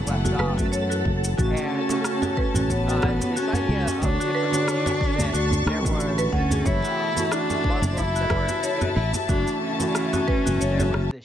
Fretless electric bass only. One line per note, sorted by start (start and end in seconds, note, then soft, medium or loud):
0.07 0.35 F#1 medium
0.39 0.59 F#1 loud
0.58 1.01 F#2 medium
1.06 1.33 F#1 loud
1.39 1.54 A1 loud
2.55 2.99 A1 loud
3.03 3.18 A1 medium
3.69 3.84 C#2 loud
4.02 4.17 D2 loud
5.19 5.31 D2 medium
5.34 5.62 D2 medium
5.66 5.85 D2 loud
5.85 6.29 A1 medium
6.33 6.61 D2 medium
6.65 6.81 F#1 loud
7.82 8.26 F#1 medium
8.30 8.45 F#1 medium
8.96 9.12 A1 loud
9.29 9.44 F#1 loud
10.47 10.59 F#1 medium
10.62 10.90 F#1 medium
10.94 11.11 F#1 loud